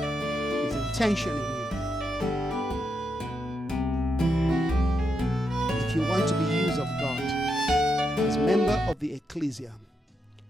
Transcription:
Already playing: upright bass D2, steel-string acoustic guitar D3
0.02 fiddle D5
0.20 steel-string acoustic guitar D3 A3 D4 F4
0.51 steel-string acoustic guitar D4 F4
0.71 upright bass A1, steel-string acoustic guitar B2, fiddle E5
1.02 fiddle D5
1.21 steel-string acoustic guitar A2
1.71 upright bass G1, steel-string acoustic guitar G2, fiddle E5
2.00 fiddle D5
2.20 steel-string acoustic guitar D3 G3 B3 G4, fiddle A4
2.50 steel-string acoustic guitar B3 G4, fiddle B4
2.70 upright bass D2, steel-string acoustic guitar A2
3.20 steel-string acoustic guitar B2
3.69 upright bass C2, steel-string acoustic guitar C3
4.19 steel-string acoustic guitar E3 G3 C4 E4
4.49 steel-string acoustic guitar C4 E4, fiddle F#4
4.69 upright bass C2, steel-string acoustic guitar F2, fiddle G4
4.98 fiddle G#4
5.19 upright bass B1, steel-string acoustic guitar B2, fiddle A4
5.48 fiddle B4
5.69 upright bass A1, steel-string acoustic guitar A2, fiddle C#5
5.99 fiddle D5
6.18 steel-string acoustic guitar E3 A3 C#4 E4, fiddle E5
6.48 fiddle F5
6.68 upright bass E1, steel-string acoustic guitar B2, fiddle E5
6.99 fiddle F5
7.17 steel-string acoustic guitar C#3, fiddle G5
7.48 fiddle A5
7.68 upright bass D2, steel-string acoustic guitar D3, fiddle F#5
7.98 fiddle D5
8.17 steel-string acoustic guitar D3 A3 D4 F#4, fiddle A4
8.47 steel-string acoustic guitar D4 F#4, fiddle F#4
8.67 upright bass A1, steel-string acoustic guitar B2

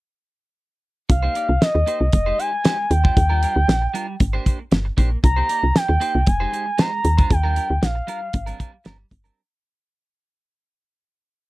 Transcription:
1.09 fm bass C2, soft synth lead F5, muted clean electric guitar stroke, kick, closed hi-hat
1.23 clean electric guitar A#3 D#4 G4 C5
1.35 clean electric guitar A#3 D#4 G4 D5, closed hi-hat
1.49 fm bass C2, muted clean electric guitar stroke
1.61 soft synth lead D#5, muted clean electric guitar stroke, snare, closed hi-hat
1.74 fm bass D#2, muted clean electric guitar stroke
1.86 clean electric guitar A#3 D#4 G4 C5, closed hi-hat
2.00 fm bass C2, muted clean electric guitar stroke
2.13 fm bass F1, soft synth lead D#5, muted clean electric guitar stroke, kick, closed hi-hat
2.26 clean electric guitar G#3 D#4 G4 C5
2.38 clean electric guitar G#3 D#4 G4 C5, soft synth lead G#5, closed hi-hat
2.52 muted clean electric guitar stroke
2.64 clean electric guitar G#3 D#4 G4 C5, snare, closed hi-hat
2.78 muted clean electric guitar stroke
2.90 fm bass D#2, soft synth lead G5, muted clean electric guitar stroke, closed hi-hat
3.04 clean electric guitar G3 D4 F4 C5, kick
3.16 fm bass D#2, muted clean electric guitar stroke, kick, closed hi-hat
3.29 clean electric guitar G3 D4 F4 A#4
3.42 clean electric guitar G3 D4 F4 A#4, closed hi-hat
3.56 fm bass D2, muted clean electric guitar stroke
3.68 fm bass A#1, muted clean electric guitar stroke, snare, closed hi-hat
3.82 muted clean electric guitar stroke
3.94 clean electric guitar G3 D4 F4 A#4, closed hi-hat
4.07 muted clean electric guitar stroke
4.20 fm bass G#1, muted clean electric guitar stroke, kick, closed hi-hat
4.33 clean electric guitar A#3 D4 G4 C5
4.45 clean electric guitar A#3 D4 G4 C5, kick, closed hi-hat
4.59 muted clean electric guitar stroke
4.71 fm bass G1, muted clean electric guitar stroke, snare, closed hi-hat
4.85 muted clean electric guitar stroke
4.97 fm bass A#1, clean electric guitar A#3 D4 G4 C5, kick, closed hi-hat
5.11 muted clean electric guitar stroke
5.23 fm bass C2, soft synth lead A#5, muted clean electric guitar stroke, kick, closed hi-hat
5.36 clean electric guitar A#3 D#4 G4 C5
5.49 clean electric guitar A#3 D#4 G4 D5, closed hi-hat
5.63 fm bass C2, muted clean electric guitar stroke
5.75 soft synth lead G5, muted clean electric guitar stroke, snare, closed hi-hat
5.89 fm bass D#2, muted clean electric guitar stroke
6.00 clean electric guitar A#3 D#4 G4 C5, closed hi-hat
6.14 fm bass C2, muted clean electric guitar stroke
6.26 fm bass F1, soft synth lead G#5, muted clean electric guitar stroke, kick, closed hi-hat
6.40 clean electric guitar G#3 D#4 G4 C5
6.52 clean electric guitar G#3 D#4 G4 C5, closed hi-hat
6.66 muted clean electric guitar stroke
6.78 clean electric guitar G#3 D#4 G4 C5, soft synth lead A#5, snare, closed hi-hat
6.92 muted clean electric guitar stroke
7.04 fm bass D#2, muted clean electric guitar stroke, closed hi-hat
7.18 clean electric guitar G3 D4 F4 C5, kick, closed hi-hat
7.30 fm bass D#2, soft synth lead G5, muted clean electric guitar stroke, kick, closed hi-hat
7.43 clean electric guitar G3 D4 F4 A#4
7.55 clean electric guitar G3 D4 F4 A#4, closed hi-hat
7.69 fm bass D2, muted clean electric guitar stroke
7.82 fm bass A#1, soft synth lead F5, muted clean electric guitar stroke, snare, closed hi-hat
7.95 muted clean electric guitar stroke
8.07 clean electric guitar G3 D4 F4 A#4, closed hi-hat
8.21 muted clean electric guitar stroke
8.33 fm bass G#1, muted clean electric guitar stroke, kick, closed hi-hat
8.46 clean electric guitar G3 C4 D4 A#4, closed hi-hat
8.59 clean electric guitar G3 C4 D4 A#4, kick, closed hi-hat
8.84 fm bass G1, clean electric guitar G3 C4 D4 A#4, snare, closed hi-hat
9.11 fm bass G1, muted clean electric guitar stroke, kick, closed hi-hat
9.24 clean electric guitar G3 C4 D4 A#4, closed hi-hat

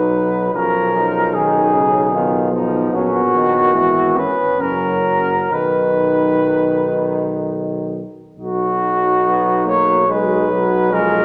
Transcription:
Already playing: tuba B1, trombone F#3, euphonium D#4, flugelhorn D#4, cornet B4
0.54 tuba B1, trombone F3, flugelhorn C#4, euphonium C#4, cornet A#4
0.95 trombone F3, flugelhorn D#4
1.34 trombone D#3, cornet G#4
1.74 trombone C#3
2.13 trombone D#3, euphonium B3, flugelhorn F4
2.52 trombone F3, flugelhorn D#4
2.92 tuba A#1, trombone F#3, flugelhorn C#4, cornet F#4
3.34 trombone D#3
3.74 tuba G#1, trombone E3, euphonium B3, flugelhorn E4
4.17 flugelhorn B3, euphonium C#4, cornet B4
4.58 tuba F#1, trombone F#3, euphonium C#4, flugelhorn C#4, cornet A#4
5.50 tuba B1, trombone D#3, euphonium D#4, flugelhorn D#4, cornet B4
8.39 tuba B1, euphonium F#3, flugelhorn D#4, cornet F#4
9.25 trombone B3
9.65 trombone A#3, cornet C#5
10.08 euphonium F#3, trombone G#3, flugelhorn D#4, cornet B4
10.50 trombone F#3
10.90 euphonium F3, trombone G#3, flugelhorn C#4, cornet A#4

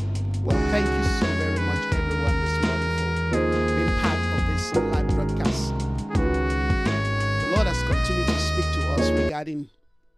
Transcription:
Already playing: picked electric bass G1, upright piano C3 F3 A#3 D#4 F4
0.15 closed hi-hat
0.34 closed hi-hat
0.48 picked electric bass C#2, upright piano D#3 G#3 C#4 F#4 G#4, kick, closed hi-hat, crash
0.53 muted trumpet F#4
0.70 closed hi-hat
0.86 closed hi-hat
1.06 muted picked electric bass stroke, kick, closed hi-hat
1.21 picked electric bass F2, muted trumpet C#5, snare, closed hi-hat
1.40 closed hi-hat
1.56 muted trumpet B4, closed hi-hat
1.76 muted picked electric bass stroke, closed hi-hat
1.92 picked electric bass D#2, muted trumpet A#4, kick, closed hi-hat
2.11 closed hi-hat
2.27 kick, closed hi-hat
2.46 closed hi-hat
2.63 picked electric bass E2, snare, closed hi-hat
2.82 closed hi-hat
2.98 closed hi-hat
3.16 closed hi-hat
3.31 picked electric bass D#2, upright piano F3 A#3 D#4 G#4 C5, muted trumpet G#4, closed hi-hat
3.52 snare, closed hi-hat
3.68 closed hi-hat
3.88 muted picked electric bass stroke, kick, closed hi-hat
4.04 picked electric bass F2, snare, closed hi-hat
4.23 closed hi-hat
4.38 kick, closed hi-hat
4.58 muted picked electric bass stroke, closed hi-hat
4.72 picked electric bass G#1, upright piano D#3 G#3 C#4 F#4, closed hi-hat
4.76 upright piano A#4
4.93 kick, closed hi-hat
5.09 kick, closed hi-hat
5.29 closed hi-hat
5.45 picked electric bass C2, snare, closed hi-hat
5.64 closed hi-hat
5.80 closed hi-hat
5.98 muted picked electric bass stroke, closed hi-hat
6.10 upright piano D#3 G#3, muted trumpet G#4
6.15 picked electric bass C#2, upright piano C#4 F4 B4, muted trumpet F#4, kick, closed hi-hat
6.22 upright piano F#4
6.34 closed hi-hat
6.50 closed hi-hat
6.70 muted picked electric bass stroke, kick, closed hi-hat
6.85 picked electric bass G#1, muted trumpet C#5, snare, closed hi-hat
7.05 closed hi-hat
7.21 closed hi-hat
7.40 muted picked electric bass stroke, closed hi-hat
7.56 picked electric bass B1, muted trumpet B4, kick, closed hi-hat
7.75 closed hi-hat
7.91 muted trumpet D#5, kick, closed hi-hat
8.11 closed hi-hat
8.27 picked electric bass D#2, snare, closed hi-hat
8.46 closed hi-hat
8.62 closed hi-hat
8.81 closed hi-hat
8.96 picked electric bass D#2, upright piano F3 A#3 D#4 G#4 C#5, muted trumpet C#5, closed hi-hat
9.17 snare, closed hi-hat

